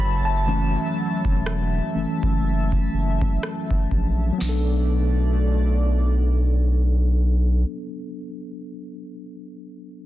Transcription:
Already playing: F#3 E5 A5 B5, downlifter
0.00 F#1
0.25 A5
0.47 E3 A3 C#4
1.25 E1, kick
1.46 cross-stick
1.95 F#1 E3 A3 C#4
2.23 F#1, kick
2.72 kick
2.93 F#1
3.21 kick
3.43 cross-stick
3.71 kick
3.91 A#1, kick
4.33 F#3
4.38 B1 B2 A3 B3 D5, snare, open hi-hat
4.44 D4
4.49 A4

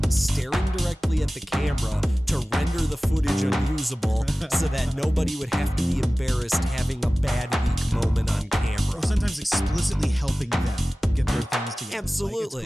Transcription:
Already playing: G1
0.03 kick, closed hi-hat
0.17 closed hi-hat
0.28 G1, open hi-hat
0.42 closed hi-hat
0.53 G1, kick, clap, closed hi-hat
0.67 closed hi-hat
0.78 G1, open hi-hat
0.92 closed hi-hat
1.03 muted fingered electric bass stroke, kick, closed hi-hat
1.17 G1, closed hi-hat
1.28 open hi-hat
1.42 muted fingered electric bass stroke, closed hi-hat
1.53 G2, kick, clap, closed hi-hat
1.67 G1, closed hi-hat
1.78 G1, open hi-hat
1.92 G1, closed hi-hat
2.03 kick, closed hi-hat
2.17 closed hi-hat
2.28 G1, open hi-hat
2.42 muted fingered electric bass stroke, closed hi-hat
2.53 F2, kick, clap, closed hi-hat
2.67 open hi-hat
2.78 F1, open hi-hat
2.92 closed hi-hat
3.03 G1, kick, closed hi-hat
3.17 closed hi-hat
3.28 G2, clap, open hi-hat
3.41 closed hi-hat
3.53 kick, clap, closed hi-hat
3.66 closed hi-hat
3.78 open hi-hat
3.92 closed hi-hat
4.03 kick, closed hi-hat
4.16 closed hi-hat
4.28 G1, open hi-hat
4.41 closed hi-hat
4.53 F2, kick, clap, closed hi-hat
4.66 closed hi-hat
4.78 F1, open hi-hat
4.91 closed hi-hat
5.03 muted fingered electric bass stroke, kick, closed hi-hat
5.16 F2, closed hi-hat
5.28 open hi-hat
5.41 muted fingered electric bass stroke, closed hi-hat
5.53 G2, kick, clap, closed hi-hat
5.66 G1, closed hi-hat
5.78 F2, open hi-hat
5.91 G1, closed hi-hat
6.03 kick, closed hi-hat
6.17 closed hi-hat
6.28 G1, open hi-hat
6.42 muted fingered electric bass stroke, closed hi-hat
6.53 F2, kick, clap, closed hi-hat
6.66 open hi-hat
6.78 F1, open hi-hat
6.91 closed hi-hat
7.03 G1, kick, closed hi-hat
7.16 closed hi-hat
7.28 clap, open hi-hat
7.41 closed hi-hat
7.53 kick, clap, closed hi-hat
7.66 F1, closed hi-hat
7.77 open hi-hat
7.91 G1, closed hi-hat
8.02 kick, closed hi-hat
8.16 closed hi-hat
8.28 G1, open hi-hat
8.41 closed hi-hat
8.53 G1, kick, clap, closed hi-hat
8.66 closed hi-hat
8.78 G1, open hi-hat
8.91 closed hi-hat
9.03 muted fingered electric bass stroke, kick, closed hi-hat
9.16 G1, closed hi-hat
9.28 open hi-hat
9.41 muted fingered electric bass stroke, closed hi-hat
9.53 G2, kick, clap, closed hi-hat
9.66 G1, closed hi-hat
9.78 G1, open hi-hat
9.91 G1, closed hi-hat
10.03 kick, closed hi-hat
10.16 closed hi-hat
10.28 G1, open hi-hat
10.41 muted fingered electric bass stroke, closed hi-hat
10.53 F2, kick, clap, closed hi-hat
10.66 open hi-hat
10.78 F1, open hi-hat
10.92 closed hi-hat
11.03 G1, kick, closed hi-hat
11.17 closed hi-hat
11.28 D2, clap, open hi-hat
11.42 closed hi-hat
11.53 clap, closed hi-hat
11.67 closed hi-hat
11.78 open hi-hat
11.92 closed hi-hat
12.04 G1

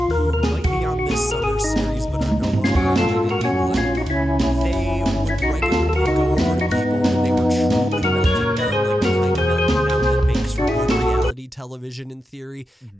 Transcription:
Already playing: F4
0.09 D#2 A#4, open hi-hat
0.33 A#4
0.43 G#4, snare, closed hi-hat
0.64 C#2 F#4, kick, ride
0.75 A#1
0.99 F#4
1.09 A#1 G#4, snare, closed hi-hat
1.30 A#4, open hi-hat
1.42 G#1 G#4, open hi-hat
1.64 D#4
1.76 snare, closed hi-hat
1.97 open hi-hat
2.08 C#2
2.21 snare
2.32 high tom
2.42 G2, snare
2.53 floor tom
2.64 C#4 F4, snare
2.75 F#2 C#4 F#4, kick, crash
2.95 F4 A4, snare, ride
3.07 G#2, hi-hat pedal
3.29 F#4 A#4, ride
3.41 A#2 F#4, ride
3.45 C#4
3.52 F#2
3.63 F2
3.74 A#1 F4, snare, hi-hat pedal, ride
3.78 C#4
3.95 D#4 F#4, ride
4.06 C#2 E4, ride
4.11 C#4
4.39 B1, snare, hi-hat pedal, ride
4.61 ride
4.73 F#1, ride
5.06 G1, snare, hi-hat pedal, ride
5.27 C#4 E4, ride
5.38 B1 F#4, ride
5.43 D#4
5.60 B1 F4 A4
5.71 D#2, snare, hi-hat pedal, ride
5.89 A4, ride
5.95 F#4 A#4
6.04 C#2 D#4 F#4, ride
6.37 F2 B3 D#4 E4, snare, hi-hat pedal, ride
6.59 D#4 F#4, ride
6.71 G#2 B3 D#4, ride
7.04 F#2, snare, hi-hat pedal, ride
7.25 ride
7.37 F2, ride
7.69 G#2, snare, hi-hat pedal, ride
7.91 G#4 B4, ride
8.02 F#2 F#4 A#4, ride
8.24 A#4 C#5, kick, crash
8.35 A#2, hi-hat pedal
8.56 B4 D#5, ride
8.68 G#2 G#4 C5
9.01 F#2 F#4 A#4, snare, hi-hat pedal, ride
9.23 ride
9.35 E2 G#4 C5, ride
9.58 G#4 C5
9.67 D2, snare, hi-hat pedal, ride
9.89 ride
10.00 C2, snare
10.23 kick
10.33 G#1, snare, hi-hat pedal, ride
10.55 D4 F#4, ride
10.66 A1 E4 G#4, ride
10.88 F#4 A4, snare, ride
10.99 B1, hi-hat pedal
11.22 G#4 B4, ride

